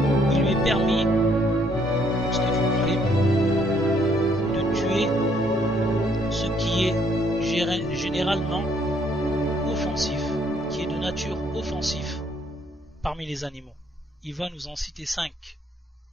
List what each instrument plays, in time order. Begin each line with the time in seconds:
Already playing: double bass section C#2, cello section C#3, harp C#3 C#4 E4, viola section E3 C#4, violin section A4 C#5
0.04 french horn section G3, harp A4, violin section G5
0.46 double bass section A1, cello section A2, french horn section A3, harp C#4, viola section F#4, violin section C#5 A5
0.88 harp E4, viola section E4
1.31 harp C#4, viola section C#4
1.73 double bass section B1, cello section B2, harp B2, french horn section F#3, viola section F#3 D4, violin section B4 D5 F#5
2.17 harp D4, violin section D5
2.60 harp F#4 B4, violin section D5
3.03 double bass section G1, cello section G2, harp G2, french horn section E3, viola section G3 E4, violin section B4 E5
3.50 harp E4
3.95 french horn section D3, harp G4 B4, violin section D5
4.43 double bass section A1, cello section A2, harp A2, french horn section C#3, viola section F#3 E4, violin section A4 C#5
4.95 viola section E3, harp E4
5.48 viola section G3, harp A4
6.02 french horn section E3, viola section A3 C#4, harp E4, violin section C#5 E5
6.59 harp G4
7.19 harp E4
7.80 double bass section D2, cello section D3, harp D3, viola section F#3, violin section A3 D4 D5, french horn section D4
7.87 harp D4
7.94 harp F#4
8.01 harp A4
8.08 harp F#5